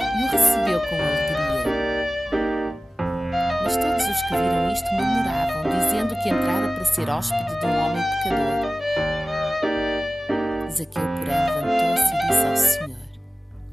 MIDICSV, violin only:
0, 0, Header, 1, 2, 480
1, 0, Start_track
1, 0, Key_signature, -2, "major"
1, 0, Tempo, 664452
1, 714, Time_signature, 3, 2, 24, 8
1, 9298, End_track
2, 0, Start_track
2, 0, Title_t, "Violin"
2, 0, Program_c, 0, 40
2, 0, Note_on_c, 0, 79, 93
2, 238, Note_on_c, 0, 77, 93
2, 249, Note_off_c, 0, 79, 0
2, 481, Note_on_c, 0, 75, 86
2, 492, Note_off_c, 0, 77, 0
2, 602, Note_on_c, 0, 74, 99
2, 613, Note_off_c, 0, 75, 0
2, 971, Note_on_c, 0, 75, 84
2, 982, Note_off_c, 0, 74, 0
2, 1203, Note_off_c, 0, 75, 0
2, 1209, Note_on_c, 0, 74, 82
2, 1893, Note_off_c, 0, 74, 0
2, 2405, Note_on_c, 0, 77, 89
2, 2528, Note_on_c, 0, 75, 85
2, 2539, Note_off_c, 0, 77, 0
2, 2644, Note_on_c, 0, 77, 98
2, 2655, Note_off_c, 0, 75, 0
2, 2885, Note_on_c, 0, 79, 90
2, 2896, Note_off_c, 0, 77, 0
2, 3132, Note_on_c, 0, 77, 85
2, 3143, Note_off_c, 0, 79, 0
2, 3483, Note_off_c, 0, 77, 0
2, 3486, Note_on_c, 0, 77, 88
2, 3606, Note_on_c, 0, 79, 96
2, 3617, Note_off_c, 0, 77, 0
2, 3840, Note_off_c, 0, 79, 0
2, 3851, Note_on_c, 0, 77, 80
2, 3965, Note_on_c, 0, 75, 67
2, 3976, Note_off_c, 0, 77, 0
2, 4079, Note_off_c, 0, 75, 0
2, 4084, Note_on_c, 0, 77, 84
2, 4324, Note_on_c, 0, 75, 74
2, 4335, Note_off_c, 0, 77, 0
2, 4439, Note_off_c, 0, 75, 0
2, 4442, Note_on_c, 0, 77, 81
2, 4558, Note_on_c, 0, 75, 67
2, 4568, Note_off_c, 0, 77, 0
2, 5035, Note_off_c, 0, 75, 0
2, 5276, Note_on_c, 0, 77, 81
2, 5356, Note_off_c, 0, 77, 0
2, 5360, Note_on_c, 0, 77, 65
2, 5397, Note_on_c, 0, 75, 77
2, 5408, Note_off_c, 0, 77, 0
2, 5510, Note_on_c, 0, 77, 96
2, 5520, Note_off_c, 0, 75, 0
2, 5751, Note_off_c, 0, 77, 0
2, 5758, Note_on_c, 0, 79, 88
2, 5999, Note_on_c, 0, 77, 81
2, 6009, Note_off_c, 0, 79, 0
2, 6237, Note_on_c, 0, 75, 76
2, 6248, Note_off_c, 0, 77, 0
2, 6354, Note_off_c, 0, 75, 0
2, 6357, Note_on_c, 0, 74, 87
2, 6690, Note_off_c, 0, 74, 0
2, 6713, Note_on_c, 0, 75, 83
2, 6954, Note_on_c, 0, 74, 83
2, 6965, Note_off_c, 0, 75, 0
2, 7673, Note_off_c, 0, 74, 0
2, 8167, Note_on_c, 0, 77, 96
2, 8289, Note_on_c, 0, 75, 83
2, 8300, Note_off_c, 0, 77, 0
2, 8401, Note_off_c, 0, 75, 0
2, 8404, Note_on_c, 0, 77, 110
2, 8640, Note_on_c, 0, 79, 90
2, 8651, Note_off_c, 0, 77, 0
2, 8756, Note_off_c, 0, 79, 0
2, 8765, Note_on_c, 0, 77, 99
2, 8811, Note_on_c, 0, 79, 77
2, 8822, Note_off_c, 0, 77, 0
2, 8874, Note_on_c, 0, 77, 91
2, 8885, Note_off_c, 0, 79, 0
2, 9123, Note_off_c, 0, 77, 0
2, 9127, Note_on_c, 0, 74, 72
2, 9253, Note_on_c, 0, 75, 85
2, 9264, Note_off_c, 0, 74, 0
2, 9298, Note_off_c, 0, 75, 0
2, 9298, End_track
0, 0, End_of_file